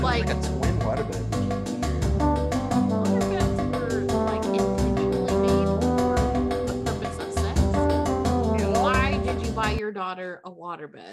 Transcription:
Already playing: fingered electric bass D2, nylon-string guitar D3 A3 C4 F#4, trombone F#3
0.12 pandeiro, maracas
0.26 nylon-string guitar A3 C4 F#4, pandeiro, tamborim, maracas
0.43 pandeiro, maracas
0.62 fingered electric bass A1, nylon-string guitar A2 A3 C4 F#4, pandeiro, tamborim, maracas, surdo
0.81 pandeiro, tamborim, maracas
0.96 nylon-string guitar A3 C4 F#4, pandeiro, tamborim
1.12 fingered electric bass A1, pandeiro, maracas
1.31 fingered electric bass G1, nylon-string guitar G2 E3 B3 D4, pandeiro, tamborim, maracas, surdo
1.51 pandeiro, tamborim, maracas
1.65 nylon-string guitar E3 B3 D4, pandeiro, maracas
1.82 fingered electric bass D2, pandeiro, tamborim, maracas, surdo
2.01 fingered electric bass D2, nylon-string guitar D3, trombone G3, pandeiro, maracas, surdo
2.20 nylon-string guitar E3 B3 D4, trombone D4, pandeiro, tamborim, maracas
2.36 pandeiro, surdo
2.50 fingered electric bass G1, nylon-string guitar E3 B3 D4, trombone C4, pandeiro, tamborim, maracas, surdo
2.70 nylon-string guitar G2 E3 B3 D4, fingered electric bass G2, trombone B3, pandeiro, tamborim, maracas, surdo
2.89 trombone A3, pandeiro, maracas
3.04 nylon-string guitar E3 B3 D4, trombone G3, pandeiro, maracas
3.20 fingered electric bass G1, pandeiro, tamborim, maracas, surdo
3.40 fingered electric bass G1, nylon-string guitar D3, pandeiro, tamborim, maracas, surdo
3.57 nylon-string guitar E3 B3 D4, pandeiro, tamborim, maracas
3.73 pandeiro, tamborim
3.89 fingered electric bass F#1, nylon-string guitar B3 D4 G4, pandeiro, maracas, surdo
4.09 fingered electric bass E1, nylon-string guitar E3, trombone A3, pandeiro, tamborim, maracas, surdo
4.27 pandeiro, tamborim, maracas
4.42 trombone G3, nylon-string guitar B3 D4 G4, pandeiro, maracas
4.59 fingered electric bass B1, pandeiro, tamborim, maracas, surdo
4.78 fingered electric bass B1, nylon-string guitar B2, pandeiro, maracas, surdo
4.96 nylon-string guitar B3 D4 G4, pandeiro, tamborim, maracas
5.12 trombone F#3, pandeiro, surdo
5.28 fingered electric bass E1, trombone G3, nylon-string guitar B3 D4 G4, pandeiro, tamborim, maracas, surdo
5.47 fingered electric bass E2, nylon-string guitar E3 B3 D4 G4, pandeiro, tamborim, maracas, surdo
5.66 pandeiro, maracas
5.81 nylon-string guitar B3 D4 G4, trombone B3, pandeiro, maracas
5.98 fingered electric bass E1, pandeiro, tamborim, maracas, surdo
6.16 fingered electric bass E1, nylon-string guitar B2, pandeiro, tamborim, maracas, surdo
6.33 nylon-string guitar B3 D4 G4, pandeiro, tamborim, maracas
6.51 pandeiro, tamborim
6.65 fingered electric bass B1, nylon-string guitar A3 C4 G4, pandeiro, maracas, surdo
6.84 fingered electric bass E1, nylon-string guitar E3, pandeiro, tamborim, maracas, surdo
7.05 pandeiro, tamborim, maracas
7.17 nylon-string guitar A3 C4 G4, pandeiro
7.36 fingered electric bass E2, pandeiro, tamborim, maracas, surdo
7.54 fingered electric bass E2, nylon-string guitar E3, trombone G3, pandeiro, maracas, surdo
7.72 nylon-string guitar A3 C4 G4, trombone D4, pandeiro, tamborim, maracas
7.90 pandeiro, surdo
8.04 fingered electric bass E1, nylon-string guitar A3 C4 G4, trombone C4, pandeiro, tamborim, maracas, surdo
8.24 fingered electric bass E2, nylon-string guitar E3 A3 C4 G4, trombone B3, pandeiro, tamborim, maracas, surdo
8.43 trombone A3, pandeiro, maracas
8.58 trombone G3, nylon-string guitar A3 C4 G4, pandeiro, maracas
8.74 fingered electric bass E1, pandeiro, tamborim, maracas, surdo
8.93 fingered electric bass E1, nylon-string guitar E3, pandeiro, tamborim, maracas, surdo
9.11 nylon-string guitar A3 C4 G4, pandeiro, tamborim, maracas
9.28 pandeiro, tamborim
9.43 fingered electric bass C2, nylon-string guitar A3 C4 F#4, pandeiro, maracas, surdo
9.62 fingered electric bass D2, nylon-string guitar D3, pandeiro, tamborim, maracas, surdo

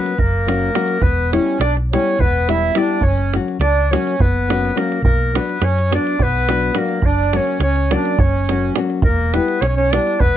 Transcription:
Already playing: nylon-string guitar F#3 A#3 C#4 F#4, accordion B3, clarinet B4
0.06 davul high
0.18 fingered electric bass F#1, accordion A#3, clarinet A#4, davul low
0.47 nylon-string guitar F#3 A#3 C#4 F#4, davul high
0.74 nylon-string guitar F#3 A#3 C#4 F#4, davul high
0.88 davul high
1.01 fingered electric bass E1, accordion B3, clarinet B4, davul low
1.32 nylon-string guitar G3 B3 E4 G4, accordion C#4, clarinet C#5, davul high
1.46 davul high
1.60 fingered electric bass B1, accordion D4, clarinet D5, davul high
1.77 davul high
1.92 nylon-string guitar G3 B3 E4 G4, accordion C#4, clarinet C#5, davul high
2.19 fingered electric bass E1, accordion B3, clarinet B4, davul low
2.48 nylon-string guitar G3 B3 E4 G4, accordion E4, clarinet E5, davul high
2.75 nylon-string guitar G3 B3 E4 G4, clarinet D5, davul high
2.79 accordion D4
2.89 davul high
3.01 fingered electric bass F#1, clarinet C#5, davul low
3.06 accordion C#4
3.18 davul high
3.34 nylon-string guitar F#3 A#3 C#4 F#4, davul high
3.48 davul high
3.59 fingered electric bass C#2, accordion D4, clarinet D5, davul high
3.91 nylon-string guitar F#3 A#3 C#4 F#4, accordion C#4, clarinet C#5, davul high
4.07 davul high
4.19 fingered electric bass F#1, accordion B3, clarinet B4, davul low
4.48 nylon-string guitar F#3 A#3 C#4 F#4, davul high
4.65 davul high
4.75 nylon-string guitar F#3 A#3 C#4 F#4, accordion A#3, clarinet A#4, davul high
4.92 davul high
5.02 fingered electric bass B1, accordion A#3, clarinet A#4, davul low
5.34 nylon-string guitar F#3 B3 D4 F#4, accordion B3, clarinet B4, davul high
5.49 davul high
5.61 fingered electric bass F#2, accordion C#4, clarinet C#5, davul high
5.78 davul high
5.90 nylon-string guitar F#3 B3 D4 F#4, accordion D4, davul high
5.95 clarinet D5
6.07 davul high
6.19 fingered electric bass B1, accordion B3, clarinet B4, davul low
6.49 nylon-string guitar F#3 B3 D4 F#4, davul high
6.75 nylon-string guitar F#3 B3 D4 F#4, accordion A#3, clarinet A#4, davul high
6.89 davul high
7.02 fingered electric bass F#1, clarinet D5, davul low
7.06 accordion D4
7.33 nylon-string guitar F#3 A#3 C#4 F#4, accordion C#4, clarinet C#5, davul high
7.47 davul high
7.60 fingered electric bass C#2, accordion C#4, clarinet C#5, davul high
7.76 davul high
7.91 nylon-string guitar F#3 A#3 C#4 F#4, accordion D4, clarinet D5, davul high
8.05 davul high
8.19 fingered electric bass F#1, clarinet C#5, davul low
8.23 accordion C#4
8.49 nylon-string guitar F#3 A#3 C#4 F#4, davul high
8.76 nylon-string guitar F#3 A#3 C#4 F#4, davul high
8.90 davul high
9.02 fingered electric bass E1, accordion A#3, clarinet A#4, davul low
9.34 nylon-string guitar G3 B3 E4 G4, accordion B3, clarinet B4, davul high
9.48 davul high
9.61 fingered electric bass B1, accordion C#4, clarinet C#5, davul high
9.67 accordion C#4, clarinet C#5
9.76 accordion C#4, clarinet C#5, davul high
9.91 nylon-string guitar G3 B3 E4 G4, accordion D4, clarinet D5, davul high
10.07 davul high
10.20 fingered electric bass E1, accordion B3, clarinet B4, davul low

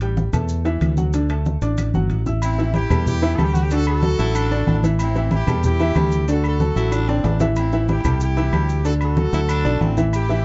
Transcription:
Already playing: fingered electric bass A1
0.01 upright piano G3 G4 G5, high conga, high timbale, maracas
0.17 high conga, maracas
0.33 fingered electric bass E2, upright piano A3 A4 A5, high conga, low conga, high timbale, claves, maracas
0.49 high conga, maracas
0.65 upright piano E3 E4 E5, high conga, high timbale, maracas
0.81 fingered electric bass D2, high conga, high timbale, claves, maracas
0.97 upright piano F#3 F#4 F#5, high conga, maracas
1.13 upright piano D3 D4 D5, high conga, high timbale, maracas
1.29 upright piano A3 A4 A5, high conga, high timbale, claves, maracas
1.45 high conga, maracas
1.62 fingered electric bass A1, upright piano D4 D5 D6, high conga, high timbale, maracas
1.78 high conga, high timbale, claves, maracas
1.94 fingered electric bass G1, upright piano F#3 F#4 F#5, high conga, maracas
2.10 fingered electric bass A1, high timbale, maracas
2.26 upright piano E4 E5 E6, low conga, maracas
2.42 horn section C4 E4, high conga, low agogo, claves, maracas
2.58 upright piano E3 E4 E5, high conga, maracas
2.74 horn section E4 G4, high conga, low agogo, maracas
2.90 fingered electric bass E2, upright piano G3 G4 A4, high conga, low conga, low agogo, claves, maracas
3.07 horn section E4 G4, high conga, low conga, maracas
3.22 upright piano E3 E4 E5, high conga, low agogo, maracas
3.35 fingered electric bass D2, upright piano G3 G4, horn section A4, high conga, low timbale, low agogo, claves
3.39 upright piano A4, maracas
3.44 horn section G4
3.53 horn section F#4, high conga, maracas
3.62 horn section G4
3.71 upright piano D3 D4 D5, horn section F#4 A4, high conga, low agogo, maracas
3.87 horn section F#4 A4, high conga, low agogo, claves, maracas
4.03 upright piano F#3 F#4 A4, high conga, maracas
4.18 fingered electric bass A1, upright piano F#3 F#4 A4, baritone saxophone E4, high conga, maracas
4.34 baritone saxophone D4, high conga, low agogo, claves, maracas
4.51 upright piano D3 D4 D5, high conga, maracas
4.67 fingered electric bass A1, baritone saxophone D4, high conga, low agogo, maracas
4.83 upright piano E3 E4 E5, high conga, maracas
4.99 horn section C4 E4, low agogo, claves, maracas
5.15 upright piano E3 E4 E5, high conga, maracas
5.31 horn section E4 G4, high conga, low agogo, maracas
5.47 fingered electric bass E2, upright piano G3 G4 A4, high conga, low conga, low agogo, claves, maracas
5.63 horn section E4 G4, high conga, low conga, maracas
5.79 upright piano E3 E4 E5, high conga, low agogo, maracas
5.95 fingered electric bass D2, upright piano G3 G4 A4, high conga, low agogo, claves, maracas
6.12 maracas
6.28 upright piano D3 D4 D5, horn section F#4 A4, low agogo, maracas
6.44 horn section F#4 A4, high conga, low agogo, claves, maracas
6.60 upright piano F#3 F#4 A4, high conga, maracas
6.76 fingered electric bass A1, upright piano F#3 F#4 A4, baritone saxophone E4, high conga, maracas
6.92 baritone saxophone D4, high conga, high timbale, low agogo, claves, maracas
7.08 upright piano D3 D4 D5, baritone saxophone C4, high conga, high timbale, maracas
7.24 fingered electric bass A1, baritone saxophone D4, high conga, low timbale, low agogo, maracas
7.40 upright piano E3 E4 E5, high conga, low timbale, maracas
7.56 horn section C4 E4, high conga, low agogo, claves, maracas
7.72 upright piano E3 E4 E5, high conga, maracas
7.88 horn section E4 G4, high conga, low agogo, maracas
8.04 fingered electric bass C2, upright piano G3 G4 A4, high conga, low conga, low agogo, claves, maracas
8.20 horn section E4 G4, high conga, maracas
8.37 upright piano E3 E4 E5, high conga, low agogo, maracas
8.52 fingered electric bass D2, upright piano G3 G4 A4, high conga, low agogo, claves, maracas
8.69 maracas
8.85 upright piano D3 D4 D5, horn section F#4 A4, low agogo, maracas
9.01 horn section F#4 A4, high conga, low agogo, claves, maracas
9.17 upright piano F#3 F#4 A4, high conga, maracas
9.33 fingered electric bass D2, upright piano F#3 F#4 A4, baritone saxophone E4, high conga, maracas
9.49 baritone saxophone D4, high conga, low agogo, claves, maracas
9.65 fingered electric bass B1, upright piano D3 D4 D5, high conga, maracas
9.81 fingered electric bass A1, baritone saxophone C4, high conga, low agogo, maracas
9.97 upright piano E3 E4 E5, high conga, maracas
10.13 horn section E4 G4, low agogo, claves, maracas
10.29 upright piano E3 E4 E5, high conga, maracas

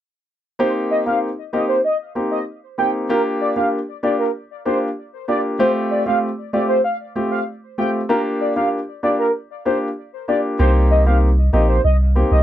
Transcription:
0.59 grand piano A#3 C4 D#4 G4, soft synth lead C5
0.91 soft synth lead D#5
1.06 grand piano A#3 C4 D#4 G4, soft synth lead F5
1.53 grand piano A#3 C4 D#4 G4, soft synth lead D#5
1.69 soft synth lead C5
1.84 soft synth lead D#5
2.15 grand piano A#3 C4 D#4 G4
2.31 soft synth lead D#5
2.78 grand piano A#3 C4 D#4 G4, soft synth lead G5
3.09 grand piano A#3 D4 F4 G4, soft synth lead A#4
3.41 soft synth lead D5
3.56 grand piano A#3 D4 F4 G4, soft synth lead F5
4.03 grand piano A#3 D4 F4 G4, soft synth lead D5
4.19 soft synth lead A#4
4.65 grand piano A#3 D4 F4 G4, soft synth lead C5
5.28 grand piano A#3 D4 F4 G4, soft synth lead D5
5.59 grand piano A3 C4 F4 G4, soft synth lead C5
5.91 soft synth lead D5
6.06 grand piano A3 C4 F4 G4, soft synth lead F5
6.53 grand piano A3 C4 F4 G4, soft synth lead D5
6.69 soft synth lead C5
6.84 soft synth lead F5
7.16 grand piano A3 C4 F4 G4
7.31 soft synth lead F5
7.78 grand piano A3 C4 F4 G4, soft synth lead G5
8.09 grand piano A#3 D4 F4 G4, soft synth lead A#4
8.41 soft synth lead D5
8.56 grand piano A#3 D4 F4 G4, soft synth lead F5
9.03 grand piano A#3 D4 F4 G4, soft synth lead D5
9.19 soft synth lead A#4
9.65 grand piano A#3 D4 F4 G4, soft synth lead C5
10.28 grand piano A#3 D4 F4 G4, soft synth lead D5
10.59 sub bass C2, grand piano A#3 C4 D#4 G4, soft synth lead C5
10.91 soft synth lead D#5
11.06 grand piano A#3 C4 D#4 G4, soft synth lead F5
11.53 sub bass A#1, grand piano A#3 C4 D#4 G4, soft synth lead D#5
11.69 soft synth lead C5
11.84 sub bass C2, soft synth lead D#5
12.15 grand piano A#3 C4 D#4 G4
12.31 sub bass C2, soft synth lead D#5

